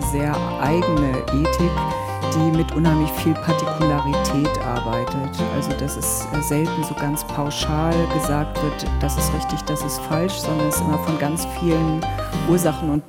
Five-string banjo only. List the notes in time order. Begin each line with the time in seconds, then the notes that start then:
Already playing: F5
0.03 A#3
0.19 A#4
0.34 C5
0.51 D4
0.65 A#4
0.82 C5
0.97 F4
1.14 D5
1.28 D#5
1.45 C5
1.59 C5
1.77 A#4
1.91 C5
2.08 G4
2.23 C5
2.40 C5
2.55 C4
2.72 F4
2.86 D#4
3.03 C4
3.18 G4
3.35 D#5
3.50 C5
3.67 D#5
3.81 C5
3.98 A#4
4.13 C5
4.30 D#5
4.45 C5
4.61 G4
4.76 A#4
4.93 C5
5.07 A4
5.24 A4
5.39 C5
5.56 C4
5.70 C5
5.88 F4
6.03 C4
6.21 A4
6.34 A#4
6.51 A#4
6.67 A#4
6.83 D4
6.97 A#4
7.14 F4
7.29 D4
7.46 F4
7.62 D#5
7.78 G4
7.92 C5
8.10 C5
8.24 D#5
8.41 C4
8.55 C5
8.72 G4
8.86 G4
9.03 C4
9.18 C5
9.35 G4
9.49 G4
9.67 C5
9.81 G4
9.98 C4
10.13 D5
10.30 D4
10.44 C5
10.59 C5
10.73 A#4
10.93 C5
11.07 D5
11.25 D4
11.39 C4
11.56 G4
11.71 C5
11.88 G4
12.03 G5
12.18 D#5
12.33 G4
12.52 G4
12.66 C4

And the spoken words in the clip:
sehr eigene Ethik, die mit unheimlich viel Partikularität arbeitet. Also dass es äh, selten so ganz pauschal gesagt wird, das ist richtig, das ist falsch, sondern es ist immer von ganz vielen Ursachen und